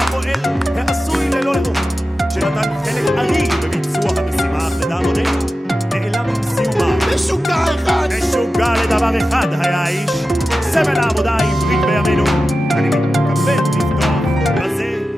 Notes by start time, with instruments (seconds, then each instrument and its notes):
Already playing: 808-style bass D2, synth pluck F4 C5 D5 F5
0.00 clap, closed hi-hat
0.11 closed hi-hat
0.23 closed hi-hat
0.33 808-style bass D3
0.44 synth pluck F5, closed hi-hat
0.55 808-style bass D2
0.66 synth pluck D5, closed hi-hat
0.88 808-style bass D2, synth pluck F5, closed hi-hat
1.10 808-style bass C2, open hi-hat
1.21 808-style bass D2
1.32 synth pluck C5, closed hi-hat
1.54 808-style bass D2, synth pluck F4, closed hi-hat
1.65 808-style bass D2, closed hi-hat
1.76 clap, closed hi-hat
1.83 closed hi-hat
1.90 closed hi-hat
1.98 closed hi-hat
2.19 808-style bass D2, synth pluck F5, closed hi-hat
2.30 closed hi-hat
2.41 808-style bass D3, synth pluck D5, closed hi-hat
2.63 synth pluck F5, closed hi-hat
2.85 open hi-hat
3.07 synth pluck C5, closed hi-hat
3.29 808-style bass D2, synth pluck F4, closed hi-hat
3.34 closed hi-hat
3.40 808-style bass D2, closed hi-hat
3.45 closed hi-hat
3.51 clap, closed hi-hat
3.62 808-style bass E2, closed hi-hat
3.73 808-style bass D3, closed hi-hat
3.84 closed hi-hat
3.94 synth pluck F5, closed hi-hat
4.02 808-style bass D2, closed hi-hat
4.09 closed hi-hat
4.16 synth pluck D5, closed hi-hat
4.38 808-style bass D2, synth pluck F5, closed hi-hat
4.60 open hi-hat
4.82 808-style bass F3, synth pluck C5, closed hi-hat
4.93 808-style bass D2
5.04 808-style bass D2, synth pluck F4, closed hi-hat
5.15 808-style bass D2, closed hi-hat
5.26 clap, closed hi-hat
5.33 closed hi-hat
5.41 closed hi-hat
5.48 closed hi-hat
5.69 808-style bass A2, synth pluck F5, closed hi-hat
5.81 closed hi-hat
5.91 808-style bass A2, synth pluck D5, closed hi-hat
6.14 synth pluck F5, closed hi-hat
6.35 closed hi-hat, open hi-hat
6.43 closed hi-hat
6.50 closed hi-hat
6.57 808-style bass D3, synth pluck C5, closed hi-hat
6.65 808-style bass A2, closed hi-hat
6.72 closed hi-hat
6.79 808-style bass D2, synth pluck F4, closed hi-hat
6.90 808-style bass D2
7.01 clap, closed hi-hat
7.12 closed hi-hat
7.23 closed hi-hat
7.34 808-style bass D3
7.45 synth pluck F5, closed hi-hat
7.56 808-style bass D2
7.66 synth pluck D5, closed hi-hat
7.89 808-style bass D2, synth pluck F5, closed hi-hat
8.10 808-style bass C2, open hi-hat
8.22 808-style bass D2
8.33 synth pluck C5, closed hi-hat
8.54 808-style bass D2, synth pluck F4, closed hi-hat
8.65 808-style bass D2, closed hi-hat
8.76 clap, closed hi-hat
8.84 closed hi-hat
8.91 closed hi-hat
8.98 closed hi-hat
9.20 808-style bass D2, synth pluck F5, closed hi-hat
9.31 closed hi-hat
9.42 808-style bass D3, synth pluck D5, closed hi-hat
9.64 synth pluck F5, closed hi-hat
9.85 open hi-hat
10.08 synth pluck C5, closed hi-hat
10.30 808-style bass D2, synth pluck F4, closed hi-hat
10.35 closed hi-hat
10.41 808-style bass D2, closed hi-hat
10.46 closed hi-hat
10.52 clap, closed hi-hat
10.62 808-style bass E2, closed hi-hat
10.73 808-style bass D3, closed hi-hat
10.84 closed hi-hat
10.95 synth pluck F5, closed hi-hat
11.03 808-style bass D2, closed hi-hat
11.10 closed hi-hat
11.17 synth pluck D5, closed hi-hat
11.39 808-style bass D2, harp D3, ambient pad D3 A3 F4 C5, synth pluck F5, flute C6, closed hi-hat, crash
11.61 harp F3, closed hi-hat
11.83 808-style bass F3, harp A3, synth pluck C5
11.94 808-style bass D2
12.05 808-style bass D2, harp C4, synth pluck F4, closed hi-hat
12.16 808-style bass D2
12.27 flute A5, clap, closed hi-hat
12.49 flute G5, closed hi-hat
12.70 808-style bass A2, synth pluck F5, closed hi-hat
12.92 808-style bass A2, synth pluck D5, flute F5, closed hi-hat
13.14 harp D3, ambient pad D5, synth pluck F5, flute C6, closed hi-hat
13.36 harp F3, open hi-hat
13.58 808-style bass D3, harp A3, synth pluck C5, cross-stick, closed hi-hat
13.65 808-style bass A2, closed hi-hat
13.73 closed hi-hat
13.80 808-style bass D2, harp C4, synth pluck F4, closed hi-hat
13.91 808-style bass D2
14.02 flute A5, clap, closed hi-hat
14.13 808-style bass D3
14.24 808-style bass D2, flute G5
14.45 808-style bass A2, synth pluck F5, closed hi-hat
14.57 808-style bass D2, cross-stick